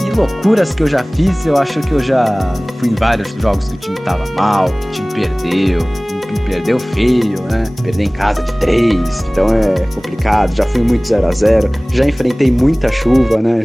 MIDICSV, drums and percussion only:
0, 0, Header, 1, 2, 480
1, 0, Start_track
1, 0, Key_signature, 6, "major"
1, 0, Tempo, 566038
1, 1076, Time_signature, 4, 2, 24, 8
1, 11323, End_track
2, 0, Start_track
2, 0, Title_t, "Drums"
2, 1, Note_on_c, 9, 82, 61
2, 86, Note_off_c, 9, 82, 0
2, 115, Note_on_c, 9, 36, 104
2, 121, Note_on_c, 9, 82, 73
2, 200, Note_off_c, 9, 36, 0
2, 205, Note_off_c, 9, 82, 0
2, 242, Note_on_c, 9, 82, 53
2, 327, Note_off_c, 9, 82, 0
2, 362, Note_on_c, 9, 82, 53
2, 446, Note_off_c, 9, 82, 0
2, 484, Note_on_c, 9, 82, 54
2, 569, Note_off_c, 9, 82, 0
2, 598, Note_on_c, 9, 36, 98
2, 602, Note_on_c, 9, 37, 88
2, 605, Note_on_c, 9, 82, 74
2, 683, Note_off_c, 9, 36, 0
2, 687, Note_off_c, 9, 37, 0
2, 690, Note_off_c, 9, 82, 0
2, 727, Note_on_c, 9, 82, 52
2, 811, Note_off_c, 9, 82, 0
2, 833, Note_on_c, 9, 82, 55
2, 838, Note_on_c, 9, 37, 96
2, 918, Note_off_c, 9, 82, 0
2, 922, Note_off_c, 9, 37, 0
2, 959, Note_on_c, 9, 36, 92
2, 966, Note_on_c, 9, 82, 49
2, 1044, Note_off_c, 9, 36, 0
2, 1051, Note_off_c, 9, 82, 0
2, 1076, Note_on_c, 9, 36, 114
2, 1076, Note_on_c, 9, 82, 65
2, 1161, Note_off_c, 9, 36, 0
2, 1161, Note_off_c, 9, 82, 0
2, 1202, Note_on_c, 9, 82, 47
2, 1287, Note_off_c, 9, 82, 0
2, 1320, Note_on_c, 9, 82, 57
2, 1405, Note_off_c, 9, 82, 0
2, 1434, Note_on_c, 9, 82, 50
2, 1439, Note_on_c, 9, 37, 104
2, 1519, Note_off_c, 9, 82, 0
2, 1524, Note_off_c, 9, 37, 0
2, 1547, Note_on_c, 9, 82, 74
2, 1557, Note_on_c, 9, 36, 87
2, 1632, Note_off_c, 9, 82, 0
2, 1641, Note_off_c, 9, 36, 0
2, 1685, Note_on_c, 9, 82, 43
2, 1770, Note_off_c, 9, 82, 0
2, 1920, Note_on_c, 9, 82, 57
2, 1921, Note_on_c, 9, 37, 94
2, 2005, Note_off_c, 9, 82, 0
2, 2006, Note_off_c, 9, 37, 0
2, 2036, Note_on_c, 9, 36, 100
2, 2041, Note_on_c, 9, 82, 76
2, 2121, Note_off_c, 9, 36, 0
2, 2126, Note_off_c, 9, 82, 0
2, 2161, Note_on_c, 9, 82, 52
2, 2246, Note_off_c, 9, 82, 0
2, 2278, Note_on_c, 9, 37, 89
2, 2281, Note_on_c, 9, 82, 54
2, 2363, Note_off_c, 9, 37, 0
2, 2366, Note_off_c, 9, 82, 0
2, 2403, Note_on_c, 9, 82, 53
2, 2487, Note_off_c, 9, 82, 0
2, 2519, Note_on_c, 9, 36, 94
2, 2521, Note_on_c, 9, 37, 86
2, 2524, Note_on_c, 9, 82, 74
2, 2604, Note_off_c, 9, 36, 0
2, 2606, Note_off_c, 9, 37, 0
2, 2609, Note_off_c, 9, 82, 0
2, 2647, Note_on_c, 9, 82, 52
2, 2732, Note_off_c, 9, 82, 0
2, 2754, Note_on_c, 9, 82, 52
2, 2758, Note_on_c, 9, 37, 96
2, 2838, Note_off_c, 9, 82, 0
2, 2843, Note_off_c, 9, 37, 0
2, 2881, Note_on_c, 9, 36, 94
2, 2888, Note_on_c, 9, 82, 47
2, 2966, Note_off_c, 9, 36, 0
2, 2973, Note_off_c, 9, 82, 0
2, 2998, Note_on_c, 9, 36, 114
2, 2999, Note_on_c, 9, 82, 64
2, 3083, Note_off_c, 9, 36, 0
2, 3084, Note_off_c, 9, 82, 0
2, 3126, Note_on_c, 9, 82, 49
2, 3210, Note_off_c, 9, 82, 0
2, 3243, Note_on_c, 9, 82, 53
2, 3328, Note_off_c, 9, 82, 0
2, 3358, Note_on_c, 9, 82, 49
2, 3363, Note_on_c, 9, 37, 106
2, 3443, Note_off_c, 9, 82, 0
2, 3448, Note_off_c, 9, 37, 0
2, 3472, Note_on_c, 9, 82, 74
2, 3479, Note_on_c, 9, 36, 86
2, 3556, Note_off_c, 9, 82, 0
2, 3564, Note_off_c, 9, 36, 0
2, 3608, Note_on_c, 9, 82, 44
2, 3693, Note_off_c, 9, 82, 0
2, 3714, Note_on_c, 9, 37, 99
2, 3799, Note_off_c, 9, 37, 0
2, 3841, Note_on_c, 9, 82, 58
2, 3925, Note_off_c, 9, 82, 0
2, 3957, Note_on_c, 9, 36, 106
2, 3961, Note_on_c, 9, 82, 76
2, 4042, Note_off_c, 9, 36, 0
2, 4046, Note_off_c, 9, 82, 0
2, 4083, Note_on_c, 9, 82, 54
2, 4167, Note_off_c, 9, 82, 0
2, 4203, Note_on_c, 9, 82, 53
2, 4288, Note_off_c, 9, 82, 0
2, 4324, Note_on_c, 9, 82, 55
2, 4409, Note_off_c, 9, 82, 0
2, 4439, Note_on_c, 9, 36, 97
2, 4442, Note_on_c, 9, 37, 89
2, 4444, Note_on_c, 9, 82, 76
2, 4524, Note_off_c, 9, 36, 0
2, 4527, Note_off_c, 9, 37, 0
2, 4529, Note_off_c, 9, 82, 0
2, 4567, Note_on_c, 9, 82, 53
2, 4652, Note_off_c, 9, 82, 0
2, 4673, Note_on_c, 9, 82, 53
2, 4677, Note_on_c, 9, 37, 99
2, 4758, Note_off_c, 9, 82, 0
2, 4762, Note_off_c, 9, 37, 0
2, 4800, Note_on_c, 9, 36, 90
2, 4807, Note_on_c, 9, 82, 48
2, 4885, Note_off_c, 9, 36, 0
2, 4892, Note_off_c, 9, 82, 0
2, 4918, Note_on_c, 9, 36, 118
2, 4918, Note_on_c, 9, 82, 64
2, 5003, Note_off_c, 9, 36, 0
2, 5003, Note_off_c, 9, 82, 0
2, 5045, Note_on_c, 9, 82, 48
2, 5130, Note_off_c, 9, 82, 0
2, 5162, Note_on_c, 9, 82, 55
2, 5247, Note_off_c, 9, 82, 0
2, 5276, Note_on_c, 9, 82, 50
2, 5281, Note_on_c, 9, 37, 106
2, 5361, Note_off_c, 9, 82, 0
2, 5366, Note_off_c, 9, 37, 0
2, 5389, Note_on_c, 9, 82, 75
2, 5398, Note_on_c, 9, 36, 91
2, 5474, Note_off_c, 9, 82, 0
2, 5482, Note_off_c, 9, 36, 0
2, 5526, Note_on_c, 9, 82, 45
2, 5611, Note_off_c, 9, 82, 0
2, 5639, Note_on_c, 9, 82, 50
2, 5723, Note_off_c, 9, 82, 0
2, 5761, Note_on_c, 9, 82, 57
2, 5846, Note_off_c, 9, 82, 0
2, 5876, Note_on_c, 9, 36, 104
2, 5881, Note_on_c, 9, 82, 72
2, 5961, Note_off_c, 9, 36, 0
2, 5966, Note_off_c, 9, 82, 0
2, 6001, Note_on_c, 9, 82, 55
2, 6085, Note_off_c, 9, 82, 0
2, 6118, Note_on_c, 9, 37, 86
2, 6122, Note_on_c, 9, 82, 55
2, 6203, Note_off_c, 9, 37, 0
2, 6206, Note_off_c, 9, 82, 0
2, 6243, Note_on_c, 9, 82, 56
2, 6328, Note_off_c, 9, 82, 0
2, 6358, Note_on_c, 9, 36, 97
2, 6358, Note_on_c, 9, 48, 56
2, 6363, Note_on_c, 9, 82, 74
2, 6442, Note_off_c, 9, 48, 0
2, 6443, Note_off_c, 9, 36, 0
2, 6448, Note_off_c, 9, 82, 0
2, 6486, Note_on_c, 9, 82, 53
2, 6571, Note_off_c, 9, 82, 0
2, 6592, Note_on_c, 9, 82, 53
2, 6596, Note_on_c, 9, 45, 89
2, 6677, Note_off_c, 9, 82, 0
2, 6681, Note_off_c, 9, 45, 0
2, 6721, Note_on_c, 9, 43, 87
2, 6725, Note_on_c, 9, 82, 50
2, 6805, Note_off_c, 9, 43, 0
2, 6810, Note_off_c, 9, 82, 0
2, 6835, Note_on_c, 9, 82, 64
2, 6836, Note_on_c, 9, 36, 113
2, 6919, Note_off_c, 9, 82, 0
2, 6921, Note_off_c, 9, 36, 0
2, 6960, Note_on_c, 9, 82, 47
2, 7045, Note_off_c, 9, 82, 0
2, 7080, Note_on_c, 9, 82, 56
2, 7165, Note_off_c, 9, 82, 0
2, 7193, Note_on_c, 9, 82, 48
2, 7198, Note_on_c, 9, 37, 105
2, 7278, Note_off_c, 9, 82, 0
2, 7283, Note_off_c, 9, 37, 0
2, 7308, Note_on_c, 9, 82, 74
2, 7316, Note_on_c, 9, 36, 87
2, 7393, Note_off_c, 9, 82, 0
2, 7401, Note_off_c, 9, 36, 0
2, 7445, Note_on_c, 9, 82, 44
2, 7530, Note_off_c, 9, 82, 0
2, 7551, Note_on_c, 9, 37, 100
2, 7636, Note_off_c, 9, 37, 0
2, 7679, Note_on_c, 9, 82, 58
2, 7764, Note_off_c, 9, 82, 0
2, 7795, Note_on_c, 9, 36, 99
2, 7798, Note_on_c, 9, 82, 71
2, 7880, Note_off_c, 9, 36, 0
2, 7883, Note_off_c, 9, 82, 0
2, 7920, Note_on_c, 9, 82, 52
2, 8005, Note_off_c, 9, 82, 0
2, 8040, Note_on_c, 9, 82, 54
2, 8124, Note_off_c, 9, 82, 0
2, 8161, Note_on_c, 9, 82, 54
2, 8246, Note_off_c, 9, 82, 0
2, 8277, Note_on_c, 9, 36, 98
2, 8280, Note_on_c, 9, 37, 91
2, 8282, Note_on_c, 9, 82, 76
2, 8362, Note_off_c, 9, 36, 0
2, 8364, Note_off_c, 9, 37, 0
2, 8367, Note_off_c, 9, 82, 0
2, 8405, Note_on_c, 9, 82, 52
2, 8490, Note_off_c, 9, 82, 0
2, 8512, Note_on_c, 9, 82, 53
2, 8516, Note_on_c, 9, 37, 99
2, 8597, Note_off_c, 9, 82, 0
2, 8601, Note_off_c, 9, 37, 0
2, 8639, Note_on_c, 9, 36, 95
2, 8646, Note_on_c, 9, 82, 48
2, 8724, Note_off_c, 9, 36, 0
2, 8730, Note_off_c, 9, 82, 0
2, 8755, Note_on_c, 9, 82, 66
2, 8756, Note_on_c, 9, 36, 108
2, 8840, Note_off_c, 9, 82, 0
2, 8841, Note_off_c, 9, 36, 0
2, 8882, Note_on_c, 9, 82, 51
2, 8967, Note_off_c, 9, 82, 0
2, 9000, Note_on_c, 9, 82, 56
2, 9085, Note_off_c, 9, 82, 0
2, 9114, Note_on_c, 9, 82, 49
2, 9119, Note_on_c, 9, 37, 106
2, 9199, Note_off_c, 9, 82, 0
2, 9204, Note_off_c, 9, 37, 0
2, 9229, Note_on_c, 9, 82, 76
2, 9236, Note_on_c, 9, 36, 86
2, 9314, Note_off_c, 9, 82, 0
2, 9321, Note_off_c, 9, 36, 0
2, 9365, Note_on_c, 9, 82, 45
2, 9450, Note_off_c, 9, 82, 0
2, 9599, Note_on_c, 9, 82, 56
2, 9601, Note_on_c, 9, 37, 91
2, 9684, Note_off_c, 9, 82, 0
2, 9685, Note_off_c, 9, 37, 0
2, 9715, Note_on_c, 9, 36, 103
2, 9720, Note_on_c, 9, 82, 71
2, 9800, Note_off_c, 9, 36, 0
2, 9804, Note_off_c, 9, 82, 0
2, 9840, Note_on_c, 9, 82, 53
2, 9925, Note_off_c, 9, 82, 0
2, 9956, Note_on_c, 9, 37, 91
2, 9959, Note_on_c, 9, 82, 55
2, 10041, Note_off_c, 9, 37, 0
2, 10044, Note_off_c, 9, 82, 0
2, 10081, Note_on_c, 9, 82, 54
2, 10166, Note_off_c, 9, 82, 0
2, 10197, Note_on_c, 9, 36, 95
2, 10198, Note_on_c, 9, 37, 88
2, 10200, Note_on_c, 9, 82, 81
2, 10281, Note_off_c, 9, 36, 0
2, 10283, Note_off_c, 9, 37, 0
2, 10285, Note_off_c, 9, 82, 0
2, 10324, Note_on_c, 9, 82, 51
2, 10408, Note_off_c, 9, 82, 0
2, 10429, Note_on_c, 9, 82, 53
2, 10434, Note_on_c, 9, 37, 102
2, 10514, Note_off_c, 9, 82, 0
2, 10518, Note_off_c, 9, 37, 0
2, 10558, Note_on_c, 9, 36, 93
2, 10563, Note_on_c, 9, 82, 48
2, 10643, Note_off_c, 9, 36, 0
2, 10648, Note_off_c, 9, 82, 0
2, 10675, Note_on_c, 9, 36, 110
2, 10675, Note_on_c, 9, 82, 66
2, 10759, Note_off_c, 9, 82, 0
2, 10760, Note_off_c, 9, 36, 0
2, 10802, Note_on_c, 9, 82, 51
2, 10887, Note_off_c, 9, 82, 0
2, 10919, Note_on_c, 9, 82, 55
2, 11004, Note_off_c, 9, 82, 0
2, 11033, Note_on_c, 9, 82, 50
2, 11038, Note_on_c, 9, 37, 104
2, 11118, Note_off_c, 9, 82, 0
2, 11123, Note_off_c, 9, 37, 0
2, 11148, Note_on_c, 9, 82, 74
2, 11156, Note_on_c, 9, 36, 89
2, 11233, Note_off_c, 9, 82, 0
2, 11241, Note_off_c, 9, 36, 0
2, 11285, Note_on_c, 9, 82, 45
2, 11323, Note_off_c, 9, 82, 0
2, 11323, End_track
0, 0, End_of_file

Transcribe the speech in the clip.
E loucuras que eu já fiz, eu acho que eu já fui em vários jogos que o time tava mal, que o time perdeu, que perdeu feio, né? Perder em casa de três, então é complicado. Já fui muito 0 a 0 Já enfrentei muita chuva, né?